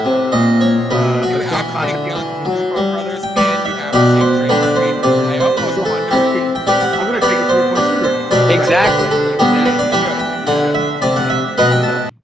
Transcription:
Already playing: E5
0.05 C3
0.32 A#2 D#5
0.61 C#5
0.90 B2 B4
1.23 F#4
1.52 E3 E4
1.82 D3
2.15 E3
2.45 F#3
2.76 G3
3.23 G5
3.36 G3 G4 B4 D5
3.65 E5
3.93 B2 G4 B4 D5
4.21 C5
4.49 D3 D4 G4 B4
4.62 D5
4.76 C5
5.03 C3 D5
5.40 C5
5.57 E3 B4
5.85 A4
6.11 C4 E4 G4
6.55 G5
6.67 G3 G4 B4 D5
6.80 F#5
6.93 E5
7.22 B3 G4 B4 D5
7.49 C5
7.75 D4 G4 B4
8.04 C5
8.31 B2 G4 B4 D5
8.67 C5
8.84 D3 D4 G4 B4
8.99 G4
9.11 A4
9.39 G3 B3 D4 G4
9.65 B4
9.79 D5
9.92 E3 G4 B4 E5
10.19 G5
10.47 D3 F#5
10.74 E5
11.02 C3 D5
11.16 F#5
11.30 E5
11.58 B2 B4 D#5 F#5
11.71 G5
11.83 A5

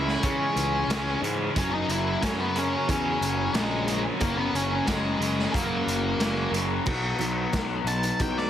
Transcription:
Already playing: C#2 C#3 E3 G#3 C#4 E4 E5
0.08 snare
0.22 C#3 E3 G#3 C#4 C#5, kick, closed hi-hat
0.26 C#4
0.56 C#2, closed hi-hat
0.88 C#2 C#3 E3 G#3 C#4, snare, closed hi-hat
1.21 G#2 C#3 E3 G#3 C#4, closed hi-hat
1.55 F#1 F#2 C#3 F#3 A#3 C#4 C#5, kick, closed hi-hat
1.73 D#4 D#5
1.89 F#1 E4 E5, closed hi-hat
2.22 F#2 C#3 F#3 A#3 C#4 C#5, kick, snare, closed hi-hat
2.40 B3 B4
2.56 F#2 C#3 F#3 A#3 C#4 C#5, closed hi-hat
2.87 E2 F#2 C#3 F#3 A#3 C#4 C#5, kick, closed hi-hat
3.21 F#1, closed hi-hat
3.54 A#1 F#2 C#3 F#3 G#3 A#3 C#4 G#4, snare, closed hi-hat
3.87 F#2 C#3 F#3 A#3 C#4, closed hi-hat
4.20 F#1 F#2 C#3 F#3 A#3 C#4 A#4, kick, closed hi-hat
4.37 B3 B4
4.53 F#1 C#4 C#5, closed hi-hat
4.86 F#1 F#2 C#3 F#3 G#3 A#3 C#4 G#4, kick, snare, closed hi-hat
5.18 F#1 F#2 C#3 F#3 A#3 C#4, closed hi-hat
5.39 snare
5.53 F#2 C#3 F#3 A#3 C#4 A#4, kick, closed hi-hat
5.87 F#1, closed hi-hat
6.18 F#1 F#2 C#3 F#3 A#3 C#4, snare, closed hi-hat
6.51 F#1 F#2 C#3 F#3 A#3 C#4, closed hi-hat
6.86 B1 B2 F#3 B3, kick, crash
7.19 B1 F#3, closed hi-hat
7.53 B1 B3, kick, snare, closed hi-hat
7.84 B1 D#4 A5, closed hi-hat
8.03 closed hi-hat
8.20 B1 F#3 G5, kick, closed hi-hat
8.37 D5, snare

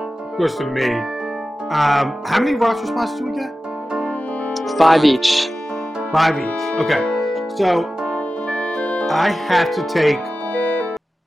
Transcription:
0.18 A3 D4 F4
0.32 A4
0.55 A3 D4 F4 G#4
0.69 A4
0.81 A3 D4 F4 D5
1.20 A3 D4 G#4
1.59 A3 D4 G#4
1.84 G#3 B3 E4
2.23 G#3 B3 E4
2.34 B4
2.59 G#3 B3 E4 A4
2.85 A3 D4 F4
3.26 A3 D4 F4
3.64 A3 D4 F4
3.81 B3
3.88 A3 C4 D4 F4
4.27 A3 D4 G#4
4.39 A4
4.63 A3 D4 F4 G#4
4.76 G#4
4.89 A3 D4 F4
5.29 A3 D4 F4
5.69 A3 D4 F4
5.94 A3 C#4 E4
6.33 A3 C#4 E4
6.46 G#4
6.70 A3 C#4 E4 A4
6.82 A4
6.95 A3 C#4 E4 B4
7.35 A3 C#4 E4
7.73 A3 C#4 E4
7.98 A3 D4 F4
8.36 A3 D4 F4
8.47 D5
8.75 A3 D4 F4 C5
8.88 C5
9.00 A3 D4 G#4
9.39 A3 D4 G#4
9.50 B4
9.76 A3 D4 F4 A4
9.89 A4
10.02 G#3 B3 E4
10.40 G#3 B3 E4
10.53 B4
10.79 G#3 B3 E4 A4

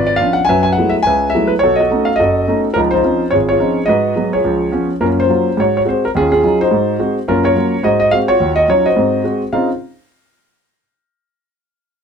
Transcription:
Already playing: G#1 F4 B4
0.07 D5
0.16 F3 B3 F5
0.21 C#4 D4
0.33 F#5
0.45 G#5
0.49 F#2 F#3 B4 E5
0.63 G#5
0.73 F#5
0.78 F#3 G#3 A3 B3 E4
0.89 E5
1.03 G#5
1.07 C#2 B4 E5
1.30 E5
1.34 F#3 G#3 A3 B3 E4
1.47 B4
1.59 C#5
1.63 B1 F#4 A4
1.76 D#5
1.80 F#4 A4
1.91 A3 B3 C#4 D#4
2.05 F5
2.16 A4 D#5
2.20 F#1 F#4
2.48 A3 B3 C#4 D#4
2.74 C#2 F3 F4 A#4
2.78 D#4
2.91 D#4 F4 C5
3.04 F3 C4 C#4 D#4
3.31 G#1 F4 G#4 C#5
3.49 F4 G#4 C#5
3.59 F3 C4 C#4 D#4
3.86 G#2 F#4 B4 D#5
4.16 F#3 G#3 B3
4.33 F4 G#4 C#5
4.44 C#2 F3
4.72 F3 B3 C#4
5.01 F#2 A#3 C#4 F4 A#4
5.20 F4 C5
5.29 F#3 A#3 F4
5.57 G#2 F#4 C#5
5.77 C#5
5.85 G#3 C4 F#4 C5
6.05 A#4
6.15 D#2 C#4 F4 G#4
6.32 C#4 F4 G#4
6.43 F#3 C#4 D#4 F4
6.61 D#4 F#4 C5
6.71 G#2
6.99 G#3 C4 F#4
7.28 F#2 A#3 C#4 F4 A#4
7.44 F4 A#4 C#5
7.55 F#3 A#3 F4
7.83 G#2 F#4 C5 D#5
8.00 D#5
8.11 G#3 C4 F#4 F5
8.28 F4 F#4 C#5
8.40 D#2
8.56 D#5
8.68 F#3 C#4 D#4 F4 C#5
8.86 F#4 C5 D#5
8.96 G#2 C4
9.24 G#3 C4 F#4
9.53 C#3 C4 D#4 F4 F5

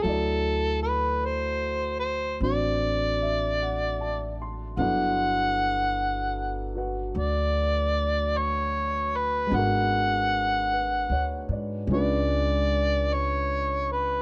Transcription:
0.03 D2 F#3 A3 E4 A4
0.08 D5
0.82 B4
1.25 C5
1.99 C5
2.40 A1 C4 D4 F#4 D5
2.45 C5
3.22 E5
3.62 F#5
4.01 A5
4.42 C6
4.77 G1 F#3 B3 D4 E4 A4 F#5
6.75 F#4 B4 F#5
7.15 D2 D5
8.37 C#5
9.16 B4
9.47 G#3 B3
9.51 G#1 D4 F#4
9.56 A#4 F#5
10.73 B4
11.09 D2 C#5
11.49 G#2 D5
11.87 C#2 G#3 C#4
11.92 D4 F4 B4 D5
13.13 C#5
13.92 B4

